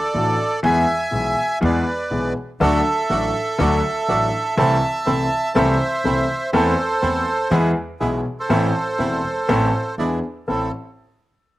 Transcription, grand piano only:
0.14 A1 A2 E3 A3 D4 F#4
0.63 E2 E3 G#3 B3 G#4
1.11 B1 B2 E3 G#3 B3 G#4
1.61 E2 E3 G#3 B3 G#4
2.10 B1 B2 E3 G#3 B3 G#4
2.60 D2 D3 F#3 A3 D4 A4
3.10 A1 A2 F#3 A3 D4 A4
3.58 D2 D3 F#3 A3 D4 A4
4.09 A1 A2 F#3 A3 D4 A4
4.57 C2 C3 E3 A3 C4 A4
5.06 C2 C3 E3 A3 C4 A4
5.55 C2 C3 E3 A3 C4 A4
6.05 C2 C3 E3 A3 C4 A4
6.53 E2 E3 A3 C4 A4
7.02 E2 E3 A3 C4 A4
7.51 E2 E3 G#3 B3 G#4
8.00 B1 B2 E3 G#3 B3 G#4
8.49 A1 A2 E3 A3 C4 A4
8.98 E1 E2 E3 A3 C4 A4
9.48 A1 A2 E3 A3 C4 A4
9.98 E2 E3 B3 D4 G#4
10.48 A1 C4 E4 A4

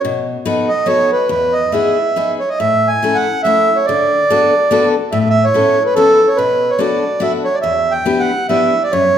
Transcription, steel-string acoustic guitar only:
0.05 B2
0.46 B3 D#4 F#4 A4
0.86 B3 D#4 F#4 A4
1.29 E2
1.72 B3 D#4 E4 G#4
2.16 B3 D#4 E4 G#4
2.60 A2
3.03 A3 C#4 E4 A4
3.45 A3 C#4 E4 A4
3.89 D3
4.30 B3 D4 F#4 A4
4.71 B3 D4 F#4 A4
5.12 A2
5.54 B3 C#4 E4 A4
5.96 B3 C#4 E4 A4
6.38 B2
6.79 B3 D4 F#4 A4
7.20 B3 D4 F#4 A4
7.63 E2
8.06 B3 D4 E4 G4
8.49 B3 D4 E4 G4
8.93 F#2

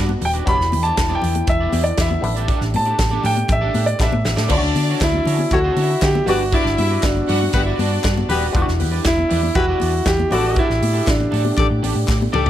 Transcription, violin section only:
4.49 D4 D5
5.76 E4 E5
6.51 D4 D5
6.77 E4 E5
7.28 F#4 F#5
7.51 F#4 F#5
7.63 E4 E5
7.76 D4 D5

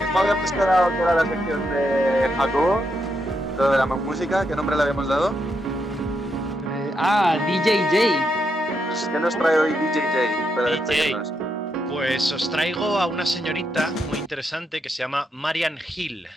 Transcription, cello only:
Already playing: D#4
0.56 A#3
1.24 G#3
1.57 A#3
7.35 D#4
8.72 A#3
9.40 C#4
9.74 D#4

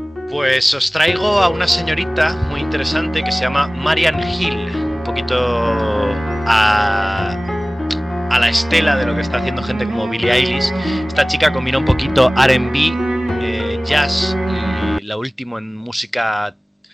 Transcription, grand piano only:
0.16 F#4
1.07 F#4
1.39 A#4
1.69 F4
2.00 F#4
2.60 D#4
2.91 D#4
3.22 F#5
3.83 F#4
4.13 F4
4.44 G#4
4.74 D#4
5.05 F4
5.66 C#4
5.96 C#4
6.26 F4
6.87 F4
7.17 F4
7.48 G#4
7.79 D#4
8.10 F4
8.71 D4
9.01 D4
9.32 F4
9.93 F4
10.23 F#4
10.54 G#4
10.84 D#4
11.15 F#5
11.76 D#4
12.07 D#4
12.37 F#4
12.99 F#4
13.29 F#4
13.60 A#4
13.90 F4
14.21 F#4
14.81 D#4

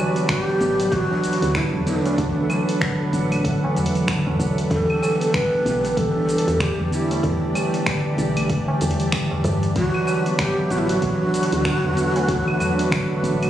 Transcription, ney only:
Already playing: F#4
0.30 F#4
0.41 G4
0.93 F#4
1.56 E4
1.87 D4
4.71 A4
5.34 B4
5.98 A4
6.61 G4
6.93 E4
9.77 F#4
10.40 G4
10.71 F#4
10.78 E4
10.88 F#4

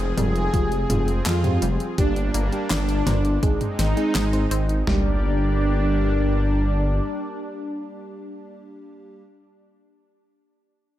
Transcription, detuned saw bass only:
Already playing: F1
0.18 F1
0.54 F1
0.90 F1
1.26 F2
1.62 F1
1.98 G1
2.35 G1
2.71 G1
3.07 G1
3.43 G#1
3.79 G#1
4.15 G#1
4.51 G#1
4.87 G1

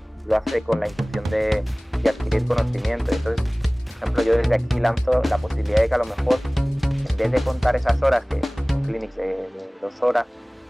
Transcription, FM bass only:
1.52 B1
1.93 B1
2.20 B1
2.32 B2
2.58 B2
3.00 B1
3.11 D2
3.38 A1
3.64 B1
4.06 B1
4.33 B1
4.44 B2
4.71 B2
5.12 B1
5.24 D2
5.50 C#2
6.18 C#2
6.45 C#2
6.57 C#3
6.83 C#3
7.24 B2
7.36 C#2
7.63 B1
7.89 C#2
8.31 C#2
8.57 C#2
8.69 C#3

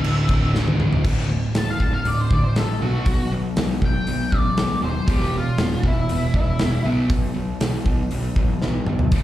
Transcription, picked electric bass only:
0.05 D1
0.29 D1
0.55 D1
1.04 D1
1.55 D1
1.80 D1
2.05 D1
2.31 D1
2.57 A#1
2.82 B1
3.06 B1
3.32 B1
3.57 B1
3.82 B1
4.08 B1
4.32 A1
4.57 B1
4.82 D#1
5.08 E1
5.58 E1
5.83 E1
6.09 E1
6.34 E1
6.61 E1
6.85 B1
7.10 B1
7.36 B1
7.61 B1
7.85 B1
8.12 B1
8.36 A1
8.63 B1
8.87 B1
9.12 D1

